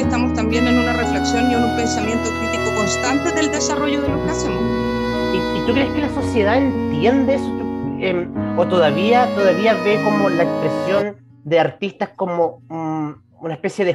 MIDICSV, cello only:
0, 0, Header, 1, 2, 480
1, 0, Start_track
1, 0, Key_signature, 5, "minor"
1, 0, Tempo, 1010101
1, 16, Time_signature, 4, 2, 24, 8
1, 1936, Tempo, 1041667
1, 2416, Tempo, 1077199
1, 3856, Tempo, 1034483
1, 5102, End_track
2, 0, Start_track
2, 0, Title_t, "Cello"
2, 0, Program_c, 0, 42
2, 0, Note_on_c, 0, 63, 64
2, 488, Note_off_c, 0, 63, 0
2, 491, Note_on_c, 0, 61, 59
2, 727, Note_on_c, 0, 63, 57
2, 734, Note_off_c, 0, 61, 0
2, 973, Note_on_c, 0, 64, 60
2, 980, Note_off_c, 0, 63, 0
2, 1212, Note_on_c, 0, 66, 52
2, 1219, Note_off_c, 0, 64, 0
2, 1450, Note_on_c, 0, 68, 56
2, 1457, Note_off_c, 0, 66, 0
2, 1686, Note_off_c, 0, 68, 0
2, 1689, Note_on_c, 0, 68, 53
2, 1937, Note_on_c, 0, 66, 51
2, 1944, Note_off_c, 0, 68, 0
2, 2413, Note_on_c, 0, 63, 48
2, 2420, Note_off_c, 0, 66, 0
2, 2895, Note_on_c, 0, 61, 40
2, 2902, Note_off_c, 0, 63, 0
2, 3619, Note_off_c, 0, 61, 0
2, 3862, Note_on_c, 0, 59, 54
2, 4101, Note_on_c, 0, 58, 57
2, 4107, Note_off_c, 0, 59, 0
2, 4344, Note_on_c, 0, 59, 57
2, 4351, Note_off_c, 0, 58, 0
2, 4591, Note_on_c, 0, 61, 58
2, 4598, Note_off_c, 0, 59, 0
2, 4829, Note_on_c, 0, 59, 59
2, 4836, Note_off_c, 0, 61, 0
2, 5064, Note_on_c, 0, 63, 64
2, 5071, Note_off_c, 0, 59, 0
2, 5102, Note_off_c, 0, 63, 0
2, 5102, End_track
0, 0, End_of_file